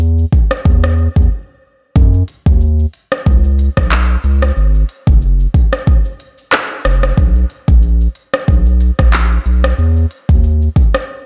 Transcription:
Already playing: E2
0.00 shaker
0.18 shaker
0.32 kick, shaker
0.51 cross-stick, shaker
0.65 E2, kick, shaker
0.83 cross-stick, shaker
0.98 shaker
1.16 E2, kick, shaker
1.96 F#2, kick, shaker
2.14 shaker
2.28 closed hi-hat, shaker
2.46 D#2, kick, shaker
2.61 shaker
2.79 shaker
2.93 closed hi-hat, shaker
3.12 cross-stick, shaker
3.26 C#2, kick, shaker
3.44 shaker
3.59 closed hi-hat, shaker
3.77 B1, kick, cross-stick, shaker
3.91 clap, shaker
4.10 shaker
4.24 C#2, closed hi-hat, shaker
4.42 cross-stick, shaker
4.57 G#1, shaker
4.75 shaker
4.89 closed hi-hat, shaker
5.07 F#1, kick, shaker
5.22 shaker
5.40 shaker
5.54 kick, closed hi-hat, shaker
5.73 cross-stick, shaker
5.87 kick, shaker
6.05 shaker
6.20 closed hi-hat, shaker
6.38 shaker
6.52 cross-stick, clap, shaker
6.71 shaker
6.85 F#1, cross-stick, closed hi-hat, shaker
7.03 cross-stick, shaker
7.17 B1, kick, shaker
7.36 shaker
7.50 closed hi-hat, shaker
7.68 A#1, kick, shaker
7.82 shaker
8.01 shaker
8.15 closed hi-hat, shaker
8.34 cross-stick, shaker
8.48 B1, kick, shaker
8.66 shaker
8.81 closed hi-hat, shaker
8.99 A#1, kick, cross-stick, shaker
9.13 clap, shaker
9.32 shaker
9.46 B1, closed hi-hat, shaker
9.64 cross-stick, shaker
9.78 E2, shaker
9.97 shaker
10.11 closed hi-hat, shaker
10.29 D#2, kick, shaker
10.43 shaker
10.62 shaker
10.76 kick, closed hi-hat, shaker
10.94 cross-stick, shaker

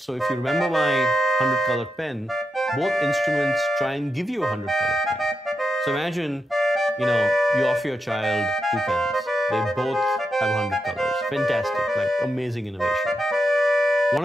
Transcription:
0.20 C5 D#5
0.47 D5 F5
0.60 D#5 G5
0.74 C5 D#5
2.29 D5 F5
2.54 C5 G5
2.68 F5 A5
2.80 D5 F5
4.41 C5 D#5
4.67 D#5 G5
5.06 F5 G#5
5.19 D#5 G5
5.46 D5 F5
5.58 C5 D#5
6.51 D5 F5
6.76 D5 G5
7.01 B4 D5
8.08 D5 F5
8.22 D#5 G5
8.62 F5 G#5
8.75 D#5 G5
8.87 C5 F5
9.13 C5 D#5
9.27 B4 D5
9.51 G#4 C5
9.64 C5 D#5
9.76 G#4 C5
9.84 B4
9.92 G#4 C5
10.18 D5 F5
10.32 C5 G5
10.72 F5 G#5
10.84 D#5 G5
10.97 C5 F5
11.22 C5 D#5
11.36 B4 D5
11.63 G#4 C5
11.74 C5 D#5
11.87 B4 D5
12.80 C5 D#5
13.06 D5 F5
13.19 D#5 G5
13.31 B4 D5

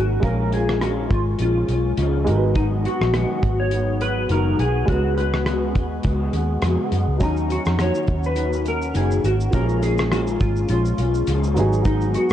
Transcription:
Already playing: G#1 F#3 A#3 C#4 D#4 F#4 A#4
0.20 A#1 A#2 F3 G#3 C#4 F4 A#4, kick, closed hi-hat
0.24 F4 A#4
0.50 G#3 C#4 F4 G#4, closed hi-hat
0.69 cross-stick
0.80 A#2 F3 G#3 C#4 F4 F#4, cross-stick, closed hi-hat
1.09 G#1 G#3 C#4 F4, kick, closed hi-hat
1.38 A#1 F3 G#3 C#4 F4, closed hi-hat
1.67 B1 G#3 C#4 F4, closed hi-hat
1.97 C#2 A#2 F3 G#3 C#4 F4, closed hi-hat
2.24 G#1 G#3 B3 D#4 F#4, closed hi-hat
2.29 F#3 A#4
2.36 B4
2.55 G#2 D#3 F#3 B3 D#4 F#4, kick, closed hi-hat
2.83 F#3 B3 F#4, closed hi-hat
3.01 A#1, cross-stick
3.13 G#2 D#3 F#3 B3 F#4, cross-stick, closed hi-hat
3.42 G#1 F#3 B3 F#4, kick, closed hi-hat
3.60 C#5
3.71 D#3 F#3 B3 F#4, closed hi-hat
4.00 F#3 B3 F#4 B4, closed hi-hat
4.29 F#1 G#2 D#3 F#3 B3 F#4 A#4, closed hi-hat
4.58 B1 F#3 B3 F#4 G#4, closed hi-hat
4.86 C#2 C#3 G#3 B3 C#4 F#4, kick, closed hi-hat
4.90 F#4 B4
5.16 G#3 B3 F#4 B4, closed hi-hat
5.34 cross-stick
5.46 C#3 G#3 B3 F#4, cross-stick, closed hi-hat
5.75 D#2 G#3 B3 F#4, kick, closed hi-hat
6.03 C#2 C#3 G#3 B3 F#4, kick, closed hi-hat
6.32 D#2 G#3 B3 F#4, closed hi-hat
6.62 F2 C#3 G#3 B3 F#4, cross-stick, closed hi-hat
6.91 F#2 G#3 B3 F#4, closed hi-hat
7.07 C#2
7.18 D#2 D#3 F#3 A#3 C#4 D#4 F#4, kick, closed hi-hat, shaker
7.23 D#4 A#5
7.37 shaker
7.49 A#3 C#4 F#4, closed hi-hat, shaker
7.65 F2, cross-stick, shaker
7.78 D#3 A#3 C#4 F#4 C#5, cross-stick, closed hi-hat, shaker
7.95 shaker
8.07 D#2 A#3 C#4, kick, closed hi-hat, shaker
8.23 B4, shaker
8.36 D#3 A#3 C#4 F#4, closed hi-hat, shaker
8.53 shaker
8.64 A#3 C#4 F#4 A#4, closed hi-hat, shaker
8.82 shaker
8.93 F#1 D#3 A#3 C#4 F#4 G#4, closed hi-hat, shaker
9.11 shaker
9.22 G#1 A#3 C#4 F#4, closed hi-hat, shaker
9.40 shaker
9.51 A#1 A#2 F3 G#3 A#3 C#4 A#4, kick, closed hi-hat, shaker
9.55 F4 F#4
9.63 G#4
9.69 shaker
9.81 G#3 C#4 F4 G#4, closed hi-hat, shaker
9.98 cross-stick, shaker
10.10 A#2 F3 G#3 C#4 F4 F#4, cross-stick, closed hi-hat, shaker
10.27 shaker
10.39 G#1 G#3 C#4 F4, kick, closed hi-hat, shaker
10.56 shaker
10.68 A#1 F3 G#3 C#4 F4, closed hi-hat, shaker
10.85 shaker
10.98 B1 G#3 C#4 F4, closed hi-hat, shaker
11.14 shaker
11.27 C#2 A#2 F3 G#3 C#4 F4, closed hi-hat, shaker
11.44 shaker
11.54 G#1 F#3 B3 D#4 F#4, closed hi-hat, shaker
11.59 F#3 G#4
11.73 shaker
11.85 G#2 D#3 F#3 B3 D#4 F#4, kick, closed hi-hat, shaker
12.01 shaker
12.14 F#3 B3 F#4, closed hi-hat, shaker

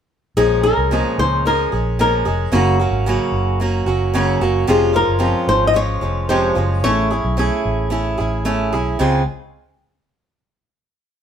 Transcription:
0.37 A#1 A#2 F3 G#3 C#4 G#4
0.63 G#3 C#4 G#4 A#4
0.77 C2
0.91 A#2 F3 G#3 C#4 G#4
1.18 C#2 C5
1.45 F3 G#3 C#4 G#4 A#4
1.72 A#1 G#3 C#4 G#4
1.99 A#2 F3 G#3 C#4 G#4 A#4
2.25 F1 G#3 C#4 G#4
2.52 F#1 F#2 C#3 F#3 A#3 C#4 F#4
2.80 F#3 A#3 C#4 F#4
2.91 G#1
3.06 F#2 C#3 F#3 A#3 C#4 F#4
3.32 F#1
3.60 F#3 A#3 C#4 F#4
3.86 F#1 F#3 A#3 C#4 F#4
4.14 F#2 C#3 F#3 A#3 C#4 F#4
4.41 F#1 F#3 A#3 C#4 F#4
4.67 F1 F2 C3 F3 G#3 C#4 F4 G#4
4.93 F3 G#3 C#4 F4 A#4
5.07 F#1
5.19 F2 F3 G#3 C#4 F4
5.47 G#1 C5
5.67 D#5
5.74 F3 G#3 C#4 F4 C#5
6.01 F1 F3 G#3 C#4 F4
6.29 F2 C3 F3 G#3 C#4 F4 C5
6.55 F#1 F3 G#3 C#4 F4
6.83 A1 A3 C#4 E4 G#4 C#5
7.11 C#4 E4 G#4
7.25 B1
7.37 A3 C#4 E4 G#4
7.65 A1
7.90 A3 C#4 E4 G#4
8.18 A1 C#4 E4 G#4
8.45 A3 C#4 E4 G#4
8.73 B1 C#4 E4 G#4
8.99 C#2 C#3 G#3 C4 F4 G#4

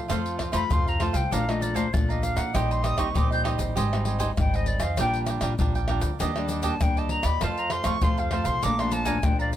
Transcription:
0.08 F2 F3 A3 C4 F4 A4 C5 F5, pandeiro, tamborim, shaker, surdo
0.26 pandeiro, shaker
0.38 F4 A4 C5 F5, pandeiro, tamborim, surdo
0.52 F2 A3 C4 F4 A4 C5 F5 B5, pandeiro, tamborim, shaker, surdo
0.70 F2 C3 F4 A4 C5 F5 C6, pandeiro, shaker, surdo
0.87 A4 C5 F5 A#5, pandeiro, shaker
1.00 A3 C4 F4 A4 C5 F5 A5, pandeiro, tamborim
1.13 C2 A4 C5 F5 G5, pandeiro, shaker, surdo
1.31 A#1 A#2 A3 D4 F4 A4 D5 F5 A#5, pandeiro, shaker, surdo
1.48 A3 D4 F4 D#5, pandeiro, tamborim, shaker
1.60 A4 D5 F5 A#5, pandeiro, shaker
1.74 A3 D4 F4 A4 C5 D5 F5 A#5, pandeiro, shaker, surdo
1.93 A#1 F3 A3 D4 F4 D5, pandeiro, tamborim, shaker, surdo
2.09 D5 D#5 F5 A#5, pandeiro, shaker
2.23 F5, pandeiro, shaker
2.36 A#2 D5 F5 F#5 A#5, pandeiro, tamborim, shaker, surdo
2.54 A#1 A#2 G3 C4 D#4 G4 C5 D#5 G5, pandeiro, tamborim, shaker, surdo
2.71 C6, pandeiro, shaker
2.82 D#4 G4 C5 D#5 D#6, pandeiro, tamborim, shaker
2.97 A#1 G3 C4 D#4 G4 C5 D#5 C#6, pandeiro, tamborim, shaker, surdo
3.14 A#1 A#2 D#4 G4 C5 D#5 D6, pandeiro, shaker, surdo
3.30 G4 C5 D#5 G6, pandeiro, shaker
3.43 G3 C4 D#4 G4 C5 D#5, pandeiro, tamborim
3.58 A1 G4 C5 D#5, pandeiro, shaker, surdo
3.75 G#1 G#2 G3 C4 D#4 G4 C5 D#5 G#5, pandeiro, shaker, surdo
3.93 G3 C4 D#4, pandeiro, tamborim, shaker
4.05 G4 C5 D#5 G#5, pandeiro
4.18 G3 C4 D#4 G4 C5 D#5 G#5, pandeiro, shaker, surdo
4.37 G#1 D#3 G3 C4 D#4 G5, pandeiro, tamborim, shaker, surdo
4.53 C5 D#5 G#5, pandeiro, shaker
4.66 D5, pandeiro
4.80 F2 C5 D#5 F5 G#5, pandeiro, tamborim, shaker, surdo
4.97 A#1 A#2 G3 D4 F4 A#4 D5 G5, pandeiro, tamborim, shaker, surdo
5.14 pandeiro, shaker
5.26 D4 A#4 D5 G5, pandeiro, tamborim, shaker
5.41 A#1 G3 D4 F4 A#4 D5 G5, pandeiro, tamborim, shaker, surdo
5.58 A#1 F3 G3 D4 F4 A#4 D5 G5, pandeiro, shaker, surdo
5.75 A#4 D5 G5, pandeiro, shaker
5.88 G3 D4 F4 A#4 D5 G5, pandeiro, tamborim
6.01 D2 A#4 D5 G5, pandeiro, shaker, surdo
6.19 D#2 D#3 G3 A#3 D4 G4 D5 D#5, pandeiro, shaker, surdo
6.36 G3 A#3 D4, pandeiro, tamborim, shaker
6.49 D4 G4 D5 D#5, pandeiro, shaker
6.62 G3 A#3 D4 G4 D5 D#5 A5, pandeiro, shaker, surdo
6.81 D#2 A#2 G3 A#3 D4 G5, pandeiro, tamborim, shaker, surdo
6.97 G4 D5 D#5 A5, pandeiro, shaker
7.09 A#5, pandeiro
7.23 D#2 G4 D5 D#5 B5, pandeiro, tamborim, shaker, surdo
7.41 F2 F3 A3 C4 F4 A4 C5 F5 A5, pandeiro, tamborim, shaker, surdo
7.58 A#5, pandeiro, shaker
7.70 F4 A4 C5 F5 C6, pandeiro, tamborim
7.84 F2 F3 A3 C4 F4 A4 C5 F5 C#6, pandeiro, tamborim, shaker, surdo
8.02 F2 C3 F3 A3 C4 F4 A4 C5 F5 C6, pandeiro, shaker, surdo
8.18 A4 C5 F5, pandeiro, shaker
8.30 F3 A3 C4 F4 A4 C5 F5 A5, pandeiro, tamborim
8.44 B1 A4 C5 F5 C6, pandeiro, shaker, surdo
8.62 A#1 A#2 F3 A3 D4 A4 D5 F5 A#5 D6, pandeiro, shaker, surdo
8.79 F3 A3 D4 C6, pandeiro, tamborim, shaker
8.91 A4 D5 F5 A5 A#5, pandeiro, shaker
9.05 F3 A3 D4 A4 D5 F5 G#5 A#5, pandeiro, shaker, surdo
9.23 A#1 F2 F3 A3 D4 G5, pandeiro, tamborim, shaker, surdo
9.39 D5 F5 A#5, pandeiro, shaker
9.53 pandeiro, shaker

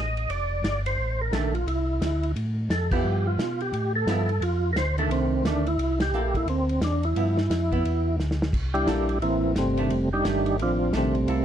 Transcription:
Already playing: A1 D#5
0.17 ride
0.28 F1 D5, ride
0.63 G1, snare, hi-hat pedal, ride
0.86 C5, ride
0.98 A1
1.21 A#4
1.32 A#1 D#3 A3 D4 A4, snare, hi-hat pedal, ride
1.54 F4, ride
1.66 C2 E4, ride
2.01 D2, snare, hi-hat pedal, ride
2.23 ride
2.36 A2, ride
2.70 F2 A4, snare, hi-hat pedal, ride
2.91 F3 B3 E4 G4, kick, crash
3.04 G2
3.27 F4
3.38 B2, snare, hi-hat pedal, ride
3.60 G4, ride
3.73 A2, ride
3.96 A4
4.06 G2 F3 B3 E4, snare, hi-hat pedal, ride
4.29 ride
4.41 F2 F4, ride
4.73 D2 A#4, snare, hi-hat pedal, ride
4.77 C5
4.98 D#3 A3 D4 A4, ride
5.09 C2 C4, ride
5.43 D2 D#3 A3 D4, snare, hi-hat pedal, ride
5.66 E4, ride
5.78 C2, ride
6.00 G4, snare, ride
6.12 A#1 A#3 E4 A4, hi-hat pedal
6.34 E4, kick, ride
6.46 D2 C4, ride
6.69 ride
6.81 E2 D4, snare, hi-hat pedal, ride
7.03 E4, ride
7.15 G2 F3 B3 E4, ride
7.38 snare
7.50 F2, snare, hi-hat pedal, ride
7.72 B3 E4, kick, ride
7.84 E2, ride
8.18 D2, snare, hi-hat pedal
8.31 snare
8.42 snare
8.53 C2, kick, crash
8.74 G3 D4 E4 G4, ride
8.86 A#1 A#3 E4 A4, snare, hi-hat pedal, ride
9.09 ride
9.20 A1 E3 A#3 C4 E4, ride
9.55 G1 C3 G3 A3 C4, snare, hi-hat pedal, ride
9.77 D#3 A3 D4, ride
9.90 F1, ride
10.13 G3 D4 D#4 G4
10.24 G1 D#3 A3, snare, hi-hat pedal, ride
10.46 ride
10.58 A1 C4, ride
10.62 F3 D4 F4
10.93 A#1 D#3 A3 D4, snare, hi-hat pedal, ride
10.97 C3 G3 A3 C4
11.15 ride
11.28 C2 A#3 E4 A4, ride

